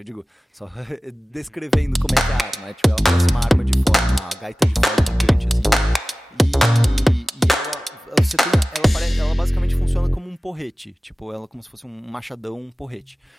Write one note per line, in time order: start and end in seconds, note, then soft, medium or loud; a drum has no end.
1.73 2.04 F1 medium
1.73 kick loud
1.95 closed hi-hat loud
2.09 2.33 D#1 loud
2.09 closed hi-hat medium
2.18 clap loud
2.31 2.38 F1 loud
2.40 finger snap medium
2.40 closed hi-hat loud
2.53 closed hi-hat medium
2.84 kick loud
2.84 closed hi-hat loud
2.98 3.04 G#1 medium
2.98 closed hi-hat medium
3.06 3.30 F2 loud
3.06 clap loud
3.20 closed hi-hat medium
3.29 3.47 F1 loud
3.29 closed hi-hat loud
3.42 closed hi-hat medium
3.51 3.81 C2 loud
3.51 kick loud
3.73 closed hi-hat loud
3.87 4.11 A#1 loud
3.87 kick medium
3.87 closed hi-hat medium
3.95 clap loud
4.09 4.16 C2 loud
4.09 closed hi-hat soft
4.18 closed hi-hat loud
4.31 closed hi-hat medium
4.62 finger snap soft
4.62 kick loud
4.62 closed hi-hat loud
4.76 4.82 A#1 medium
4.76 closed hi-hat medium
4.84 clap loud
4.98 5.04 C2 loud
4.98 kick loud
4.98 closed hi-hat medium
5.06 5.25 A#1 medium
5.06 closed hi-hat loud
5.20 finger snap soft
5.20 closed hi-hat medium
5.29 5.59 A#1 loud
5.29 kick loud
5.51 closed hi-hat loud
5.65 5.88 G#1 loud
5.65 closed hi-hat medium
5.73 clap loud
5.87 5.93 A#1 loud
5.95 finger snap medium
5.95 closed hi-hat loud
6.09 closed hi-hat medium
6.40 kick loud
6.40 closed hi-hat loud
6.53 6.60 C#2 medium
6.53 closed hi-hat medium
6.62 6.86 A#2 loud
6.62 clap loud
6.76 closed hi-hat soft
6.84 7.02 G1 loud
6.84 closed hi-hat loud
6.98 closed hi-hat medium
7.07 kick loud
7.29 closed hi-hat loud
7.42 kick medium
7.42 closed hi-hat medium
7.51 clap loud
7.65 closed hi-hat soft
7.73 closed hi-hat loud
7.87 closed hi-hat medium
8.17 finger snap soft
8.17 kick loud
8.17 closed hi-hat loud
8.31 closed hi-hat medium
8.40 clap loud
8.53 kick loud
8.53 closed hi-hat medium
8.62 closed hi-hat loud
8.76 finger snap soft
8.76 closed hi-hat medium
8.84 10.14 F1 loud
8.84 kick loud
8.84 crash medium